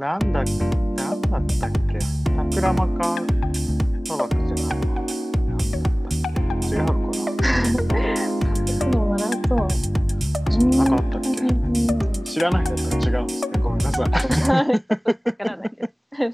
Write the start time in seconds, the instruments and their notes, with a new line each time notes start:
0.20 fingered electric bass G1, tine electric piano G3 A#3 D4 F4, synth arpeggio sound G4, kick
0.35 synth arpeggio sound G5
0.46 open hi-hat
0.60 fingered electric bass F1, tine electric piano G3 A#3 D4 F4
0.72 kick
0.98 open hi-hat
1.12 synth arpeggio sound D5
1.23 synth arpeggio sound G4, kick
1.37 fingered electric bass D2
1.49 fingered electric bass C2, kick, open hi-hat
1.63 fingered electric bass G1, synth arpeggio sound G5
1.75 synth arpeggio sound G4, kick
1.89 synth arpeggio sound G5
2.00 fingered electric bass D2, open hi-hat
2.26 tine electric piano A3 C4 D4 F4, kick
2.52 open hi-hat
2.65 fingered electric bass C2, tine electric piano A3 C4 D4 F4, synth arpeggio sound D5
2.77 synth arpeggio sound G4, kick
3.03 open hi-hat
3.17 synth arpeggio sound G5
3.29 synth arpeggio sound G4, kick
3.42 fingered electric bass D2, synth arpeggio sound G5
3.54 open hi-hat
3.68 fingered electric bass D2
3.80 kick
4.06 open hi-hat
4.19 synth arpeggio sound D5
4.31 fingered electric bass D#2, tine electric piano A#3 C#4 D#4 F#4, synth arpeggio sound F#4, kick
4.57 open hi-hat
4.70 fingered electric bass C#2, tine electric piano A#3 C#4 D#4 F#4, synth arpeggio sound F#5
4.82 synth arpeggio sound F#4, kick
4.96 synth arpeggio sound F#5
5.08 open hi-hat
5.34 kick
5.48 fingered electric bass A#1
5.59 fingered electric bass G#2, kick, open hi-hat
5.73 fingered electric bass D#2, synth arpeggio sound C#5
5.85 synth arpeggio sound F#4, kick
6.11 fingered electric bass D#2, open hi-hat
6.24 synth arpeggio sound F#5
6.36 fingered electric bass F1, tine electric piano G#3 C4 D#4 F4, synth arpeggio sound G4, kick
6.50 synth arpeggio sound G5
6.62 open hi-hat
6.75 fingered electric bass D#2, tine electric piano G#3 C4 D#4 F4
6.88 kick
7.13 open hi-hat
7.27 synth arpeggio sound D5
7.39 synth arpeggio sound G4, kick
7.53 fingered electric bass F1
7.64 open hi-hat
7.78 fingered electric bass F1, synth arpeggio sound A#4
7.90 tine electric piano G#3 C4 D#4 F4, synth arpeggio sound C5, kick
8.04 tine electric piano G#3 C4 D#4 F4, synth arpeggio sound G4
8.16 open hi-hat
8.41 fingered electric bass G1, tine electric piano G3 A#3 D4 F4, kick
8.55 closed hi-hat
8.67 open hi-hat
8.80 fingered electric bass F1, tine electric piano G3 A#3 D4 F4, synth arpeggio sound D5, closed hi-hat
8.93 synth arpeggio sound G4, kick
9.18 open hi-hat
9.32 synth arpeggio sound G5, closed hi-hat
9.44 synth arpeggio sound G4, kick
9.58 fingered electric bass D2, synth arpeggio sound G5
9.70 fingered electric bass C2, kick, open hi-hat
9.84 fingered electric bass G1, closed hi-hat
9.95 kick
10.09 closed hi-hat
10.21 fingered electric bass D2, open hi-hat
10.35 synth arpeggio sound D5, closed hi-hat
10.46 fingered electric bass D2, tine electric piano A3 C4 D4 F4, synth arpeggio sound G4, kick
10.60 closed hi-hat
10.72 open hi-hat
10.85 fingered electric bass C2, tine electric piano A3 C4 D4 F4, synth arpeggio sound G5, closed hi-hat
10.98 synth arpeggio sound G4, kick
11.12 synth arpeggio sound G5
11.23 open hi-hat
11.37 closed hi-hat
11.49 kick
11.63 fingered electric bass D2
11.75 open hi-hat
11.89 fingered electric bass D2, synth arpeggio sound D5, closed hi-hat
12.00 synth arpeggio sound G4, kick
12.14 closed hi-hat
12.26 open hi-hat
12.40 synth arpeggio sound G5, closed hi-hat
12.51 fingered electric bass D#2, tine electric piano A#3 C#4 D#4 F#4, synth arpeggio sound F#4, kick
12.66 synth arpeggio sound F#5, closed hi-hat
12.77 open hi-hat
12.90 fingered electric bass C#2, tine electric piano A#3 C#4 D#4 F#4, closed hi-hat
13.03 kick
13.29 open hi-hat
13.42 synth arpeggio sound C#5, closed hi-hat
13.54 synth arpeggio sound F#4, kick
13.68 fingered electric bass A#1
13.80 fingered electric bass G#2, kick, open hi-hat
13.94 fingered electric bass D#2, synth arpeggio sound F#5, closed hi-hat
14.05 synth arpeggio sound F#4, kick
14.19 synth arpeggio sound F#5, closed hi-hat
14.31 fingered electric bass D#2, open hi-hat
14.45 closed hi-hat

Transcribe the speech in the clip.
なんだなんだったっけ？タクラマカン砂漠じゃないわ。なんだったっけ？違うのかな？砂漠のマラソンそんなかったっけ？うん知らないんだったら違うんですねごめんなさいはいちょっとわからないです。